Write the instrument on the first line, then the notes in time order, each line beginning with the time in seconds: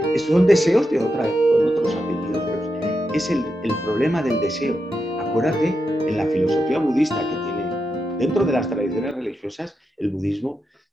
steel-string acoustic guitar
0.01 D#3 A#4
0.38 D#4
0.52 A4
0.64 D#4
1.00 A#3 G4
1.24 A#4
1.59 D#3
1.84 F2 A3 D#4 A4 C5
2.22 D#4
2.34 D#5
2.47 A4
2.82 A3 D#5
3.09 C5
3.44 A4
3.69 F2 C5
4.04 D4
4.30 D5
4.64 A#3 D4
4.92 F4
5.26 D4
5.51 D#3 A4
5.87 D#4
6.00 A#4
6.12 D#4
6.47 D#4 G4
6.74 D#4
7.11 F4
7.34 F2
7.71 C4
7.94 C4
8.29 C4
8.55 C4
8.91 A4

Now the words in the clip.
Son deseos de otra, con otros apellidos, pero es el, problema del deseo. Acuérdate, en la filosofía budista que tiene, dentro de las tradiciones religiosas, el budismo,